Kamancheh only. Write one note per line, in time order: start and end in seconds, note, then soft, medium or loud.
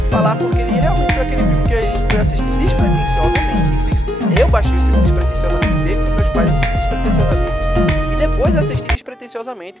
0.53 1.39 F5 loud
1.38 1.68 D#5 medium
1.66 2.23 F5 loud
2.51 4.17 G#5 loud
5.06 5.87 D#5 loud
5.91 6.50 D#5 loud
6.48 7.06 F5 loud
7.05 8.95 D#5 loud